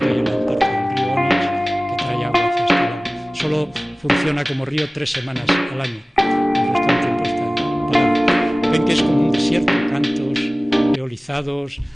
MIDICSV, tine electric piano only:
0, 0, Header, 1, 2, 480
1, 0, Start_track
1, 0, Key_signature, -2, "minor"
1, 0, Tempo, 697674
1, 419, Time_signature, 4, 2, 24, 8
1, 7542, End_track
2, 0, Start_track
2, 0, Title_t, "Tine electric piano"
2, 0, Program_c, 0, 4
2, 0, Control_c, 0, 64, 127
2, 0, Note_on_c, 0, 48, 91
2, 0, Note_on_c, 0, 58, 86
2, 0, Note_on_c, 0, 62, 82
2, 0, Note_on_c, 0, 63, 86
2, 0, Note_on_c, 0, 67, 102
2, 0, Note_on_c, 0, 69, 55
2, 0, Note_on_c, 0, 72, 66
2, 136, Note_off_c, 0, 48, 0
2, 138, Note_off_c, 0, 58, 0
2, 140, Note_off_c, 0, 62, 0
2, 142, Note_off_c, 0, 63, 0
2, 144, Note_off_c, 0, 67, 0
2, 174, Note_off_c, 0, 72, 0
2, 176, Note_off_c, 0, 69, 0
2, 183, Note_on_c, 0, 75, 68
2, 187, Note_on_c, 0, 72, 64
2, 316, Note_off_c, 0, 75, 0
2, 318, Note_off_c, 0, 72, 0
2, 323, Note_on_c, 0, 74, 69
2, 327, Note_on_c, 0, 70, 56
2, 415, Note_off_c, 0, 74, 0
2, 417, Note_off_c, 0, 70, 0
2, 427, Control_c, 0, 64, 0
2, 533, Control_c, 0, 64, 127
2, 2349, Control_c, 0, 64, 0
2, 4270, Note_on_c, 0, 43, 73
2, 4273, Note_on_c, 0, 58, 72
2, 4277, Note_on_c, 0, 62, 67
2, 4281, Note_on_c, 0, 65, 69
2, 4284, Note_on_c, 0, 69, 80
2, 4400, Control_c, 0, 64, 127
2, 5149, Note_off_c, 0, 43, 0
2, 5151, Note_off_c, 0, 58, 0
2, 5153, Note_off_c, 0, 62, 0
2, 5155, Note_off_c, 0, 65, 0
2, 5156, Note_off_c, 0, 69, 0
2, 5439, Note_on_c, 0, 43, 76
2, 5443, Note_on_c, 0, 58, 69
2, 5446, Note_on_c, 0, 62, 72
2, 5450, Note_on_c, 0, 65, 67
2, 5454, Note_on_c, 0, 69, 81
2, 5891, Note_off_c, 0, 43, 0
2, 5893, Note_off_c, 0, 58, 0
2, 5895, Note_off_c, 0, 62, 0
2, 5897, Note_off_c, 0, 65, 0
2, 5899, Note_off_c, 0, 69, 0
2, 5927, Note_on_c, 0, 43, 84
2, 5932, Note_on_c, 0, 58, 80
2, 5935, Note_on_c, 0, 62, 77
2, 5938, Note_on_c, 0, 65, 77
2, 5942, Note_on_c, 0, 69, 94
2, 6154, Note_off_c, 0, 43, 0
2, 6156, Note_off_c, 0, 58, 0
2, 6158, Note_off_c, 0, 62, 0
2, 6160, Note_off_c, 0, 65, 0
2, 6162, Note_off_c, 0, 69, 0
2, 6180, Note_on_c, 0, 48, 87
2, 6183, Note_on_c, 0, 58, 80
2, 6187, Note_on_c, 0, 62, 81
2, 6189, Control_c, 0, 64, 0
2, 6191, Note_on_c, 0, 63, 81
2, 6195, Note_on_c, 0, 67, 94
2, 6323, Control_c, 0, 64, 127
2, 7064, Note_off_c, 0, 48, 0
2, 7066, Note_off_c, 0, 58, 0
2, 7068, Note_off_c, 0, 62, 0
2, 7070, Note_off_c, 0, 63, 0
2, 7072, Note_off_c, 0, 67, 0
2, 7368, Note_on_c, 0, 48, 87
2, 7372, Note_on_c, 0, 58, 83
2, 7375, Note_on_c, 0, 62, 78
2, 7379, Note_on_c, 0, 63, 89
2, 7383, Note_on_c, 0, 67, 100
2, 7542, Note_off_c, 0, 48, 0
2, 7542, Note_off_c, 0, 58, 0
2, 7542, Note_off_c, 0, 62, 0
2, 7542, Note_off_c, 0, 63, 0
2, 7542, Note_off_c, 0, 67, 0
2, 7542, End_track
0, 0, End_of_file